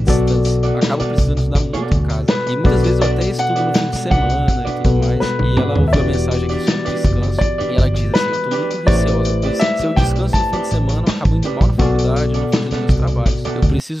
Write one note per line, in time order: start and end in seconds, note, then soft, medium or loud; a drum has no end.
0.07 0.70 B1 loud
0.07 2.60 B2 medium
0.07 2.60 B3 medium
0.07 0.29 B3 medium
0.07 2.61 F#4 medium
0.07 0.30 F#4 medium
0.07 2.61 A4 medium
0.07 0.30 A4 medium
0.07 2.62 D5 medium
0.07 kick loud
0.07 closed hi-hat medium
0.11 0.30 D5 medium
0.27 closed hi-hat medium
0.45 muted clean electric guitar stroke soft
0.45 closed hi-hat medium
0.63 0.79 B3 soft
0.63 0.80 F#4 soft
0.63 0.80 A4 soft
0.63 0.79 D5 medium
0.63 closed hi-hat soft
0.81 muted clean electric guitar stroke soft
0.81 snare loud
0.81 closed hi-hat medium
1.00 1.17 B3 medium
1.00 1.18 F#4 medium
1.00 1.18 A4 medium
1.00 1.19 D5 medium
1.00 muted fingered electric bass stroke soft
1.00 closed hi-hat soft
1.18 1.50 C2 medium
1.18 muted clean electric guitar stroke soft
1.18 kick medium
1.18 closed hi-hat medium
1.37 muted clean electric guitar stroke soft
1.37 closed hi-hat soft
1.55 muted clean electric guitar stroke soft
1.55 kick medium
1.55 closed hi-hat medium
1.73 1.91 B3 soft
1.73 1.91 F#4 medium
1.73 1.92 A4 medium
1.73 1.92 D5 medium
1.73 muted fingered electric bass stroke soft
1.73 closed hi-hat soft
1.91 2.23 D2 medium
1.91 muted clean electric guitar stroke soft
1.91 kick medium
1.91 closed hi-hat medium
2.10 muted clean electric guitar stroke soft
2.10 closed hi-hat soft
2.28 3.04 B4 medium
2.28 muted clean electric guitar stroke soft
2.28 snare loud
2.28 closed hi-hat medium
2.47 muted clean electric guitar stroke soft
2.47 closed hi-hat soft
2.64 3.27 B1 medium
2.64 4.80 B2 medium
2.64 4.80 B3 medium
2.64 2.85 D4 medium
2.64 4.81 F#4 medium
2.64 2.84 F#4 medium
2.64 4.81 A4 medium
2.64 2.83 B4 medium
2.64 4.81 D5 medium
2.64 2.82 D5 medium
2.64 kick medium
2.64 open hi-hat soft
2.83 muted clean electric guitar stroke soft
2.83 closed hi-hat medium
3.01 3.22 D4 medium
3.01 3.21 F#4 medium
3.01 3.20 B4 medium
3.01 3.10 D5 medium
3.01 3.19 D5 medium
3.01 closed hi-hat medium
3.20 muted clean electric guitar stroke soft
3.20 closed hi-hat medium
3.39 4.09 F#5 medium
3.39 muted clean electric guitar stroke soft
3.39 closed hi-hat medium
3.56 3.73 D4 soft
3.56 3.72 F#4 soft
3.56 3.72 B4 soft
3.56 3.72 D5 soft
3.56 closed hi-hat soft
3.74 muted clean electric guitar stroke soft
3.74 snare loud
3.74 closed hi-hat medium
3.93 muted clean electric guitar stroke soft
3.93 muted fingered electric bass stroke soft
3.93 snare soft
3.93 closed hi-hat soft
4.10 4.43 C2 medium
4.10 4.31 D4 medium
4.10 4.29 F#4 medium
4.10 4.28 B4 medium
4.10 4.28 D5 medium
4.10 5.24 F#5 medium
4.10 kick medium
4.10 closed hi-hat medium
4.29 muted clean electric guitar stroke soft
4.29 closed hi-hat soft
4.47 muted clean electric guitar stroke soft
4.47 kick medium
4.47 closed hi-hat medium
4.65 4.84 D4 soft
4.65 4.84 F#4 medium
4.65 4.84 B4 medium
4.65 4.85 D5 medium
4.65 muted fingered electric bass stroke soft
4.65 closed hi-hat soft
4.84 5.16 B1 medium
4.84 5.94 B2 soft
4.84 5.93 B3 soft
4.84 5.94 F#4 soft
4.84 5.95 A4 soft
4.84 5.95 B4 soft
4.84 muted clean electric guitar stroke soft
4.84 kick medium
4.84 closed hi-hat medium
5.02 muted clean electric guitar stroke soft
5.02 closed hi-hat medium
5.20 5.83 B4 medium
5.20 muted clean electric guitar stroke soft
5.20 muted fingered electric bass stroke soft
5.20 snare soft
5.39 5.56 B1 medium
5.39 high tom medium
5.57 5.73 D4 soft
5.57 5.74 F#4 medium
5.57 5.74 B4 medium
5.57 5.74 D5 medium
5.57 mid tom medium
5.75 5.92 D#2 medium
5.75 muted clean electric guitar stroke soft
5.75 floor tom medium
5.88 5.95 E5 medium
5.93 6.56 E1 medium
5.93 8.83 E3 medium
5.93 8.83 B3 medium
5.93 6.15 D4 medium
5.93 8.83 F#4 medium
5.93 6.15 G4 medium
5.93 8.84 G4 medium
5.93 6.15 B4 medium
5.93 7.36 D5 medium
5.93 8.84 D5 medium
5.93 kick medium
5.93 closed hi-hat medium
5.97 6.16 D5 medium
6.13 closed hi-hat medium
6.31 muted clean electric guitar stroke soft
6.31 closed hi-hat medium
6.49 6.66 D4 soft
6.49 6.66 G4 soft
6.49 6.66 B4 soft
6.49 6.65 D5 medium
6.49 closed hi-hat soft
6.67 muted clean electric guitar stroke soft
6.67 snare loud
6.67 closed hi-hat medium
6.85 7.03 D4 soft
6.85 7.03 G4 medium
6.85 7.04 B4 medium
6.85 7.04 D5 medium
6.85 muted fingered electric bass stroke soft
6.85 closed hi-hat soft
7.04 7.35 F#1 medium
7.04 muted clean electric guitar stroke soft
7.04 kick medium
7.04 closed hi-hat medium
7.22 muted clean electric guitar stroke soft
7.22 closed hi-hat soft
7.39 8.15 D5 medium
7.39 muted clean electric guitar stroke soft
7.39 kick medium
7.39 closed hi-hat medium
7.58 7.75 D4 soft
7.58 7.76 G4 soft
7.58 7.76 B4 medium
7.58 7.76 D5 medium
7.58 muted fingered electric bass stroke soft
7.58 closed hi-hat soft
7.76 8.09 G1 medium
7.76 muted clean electric guitar stroke soft
7.76 kick medium
7.76 closed hi-hat medium
7.95 muted clean electric guitar stroke soft
7.95 closed hi-hat soft
8.14 8.89 B4 medium
8.14 muted clean electric guitar stroke soft
8.14 snare medium
8.14 closed hi-hat medium
8.32 muted clean electric guitar stroke soft
8.32 closed hi-hat soft
8.51 8.71 D4 medium
8.51 8.71 G4 medium
8.51 8.70 B4 medium
8.51 8.69 D5 medium
8.51 closed hi-hat medium
8.70 muted clean electric guitar stroke soft
8.70 closed hi-hat soft
8.86 9.49 A1 loud
8.86 11.75 A3 medium
8.86 9.07 C4 medium
8.86 11.76 E4 soft
8.86 11.76 G4 soft
8.86 9.07 G4 medium
8.86 11.76 B4 medium
8.86 9.06 B4 medium
8.86 11.77 C5 soft
8.86 8.95 C#5 soft
8.86 9.62 D5 medium
8.86 9.06 D5 medium
8.86 kick loud
8.86 closed hi-hat medium
8.96 11.80 D5 medium
9.07 muted clean electric guitar stroke soft
9.07 closed hi-hat medium
9.25 muted clean electric guitar stroke soft
9.25 closed hi-hat medium
9.42 9.60 C4 soft
9.42 9.59 G4 soft
9.42 9.59 B4 soft
9.42 9.59 D5 soft
9.42 closed hi-hat soft
9.60 9.94 E5 medium
9.60 muted clean electric guitar stroke soft
9.60 snare loud
9.60 closed hi-hat medium
9.79 muted fingered electric bass stroke soft
9.79 muted clean electric guitar stroke soft
9.79 closed hi-hat soft
9.96 10.28 B1 medium
9.96 10.18 C4 medium
9.96 10.17 G4 medium
9.96 10.17 B4 medium
9.96 10.16 D5 medium
9.96 10.05 G5 medium
9.96 kick medium
9.96 closed hi-hat medium
10.16 muted clean electric guitar stroke soft
10.16 closed hi-hat soft
10.33 11.39 A5 medium
10.33 muted clean electric guitar stroke soft
10.33 kick medium
10.33 closed hi-hat medium
10.53 10.70 C4 soft
10.53 10.70 G4 medium
10.53 10.71 B4 medium
10.53 10.71 D5 medium
10.53 muted fingered electric bass stroke soft
10.53 closed hi-hat soft
10.71 11.02 A1 medium
10.71 muted clean electric guitar stroke soft
10.71 closed hi-hat medium
10.89 muted clean electric guitar stroke soft
10.89 closed hi-hat soft
11.06 muted clean electric guitar stroke soft
11.06 muted fingered electric bass stroke soft
11.06 snare medium
11.06 closed hi-hat medium
11.25 11.41 A1 medium
11.25 kick medium
11.25 closed hi-hat soft
11.43 11.59 C4 soft
11.43 11.60 G4 soft
11.43 11.60 B4 medium
11.43 11.60 D5 medium
11.43 closed hi-hat medium
11.61 11.77 A#1 medium
11.61 muted clean electric guitar stroke soft
11.61 kick medium
11.61 closed hi-hat soft
11.78 12.41 B1 loud
11.78 13.80 B2 medium
11.78 13.80 B3 medium
11.78 12.00 B3 medium
11.78 13.80 F#4 medium
11.78 12.01 F#4 medium
11.78 13.80 A4 medium
11.78 12.01 A4 medium
11.78 13.80 D5 medium
11.78 12.01 D5 medium
11.78 kick loud
11.78 closed hi-hat medium
11.99 closed hi-hat medium
12.16 muted clean electric guitar stroke soft
12.16 closed hi-hat medium
12.34 12.51 B3 soft
12.34 12.51 F#4 soft
12.34 12.51 A4 medium
12.34 12.50 D5 medium
12.34 closed hi-hat soft
12.52 muted clean electric guitar stroke soft
12.52 snare loud
12.52 closed hi-hat medium
12.71 12.89 B3 medium
12.71 12.90 F#4 medium
12.71 12.90 A4 medium
12.71 12.90 D5 medium
12.71 muted fingered electric bass stroke soft
12.71 snare soft
12.71 closed hi-hat soft
12.89 13.20 C2 medium
12.89 muted clean electric guitar stroke soft
12.89 kick medium
12.89 closed hi-hat medium
13.07 muted clean electric guitar stroke soft
13.07 closed hi-hat soft
13.26 muted clean electric guitar stroke soft
13.26 kick medium
13.26 closed hi-hat medium
13.45 13.62 B3 medium
13.45 13.62 F#4 medium
13.45 13.63 A4 medium
13.45 13.63 D5 medium
13.45 muted fingered electric bass stroke soft
13.45 closed hi-hat soft
13.62 13.80 D2 medium
13.62 muted clean electric guitar stroke soft
13.62 kick medium
13.62 closed hi-hat medium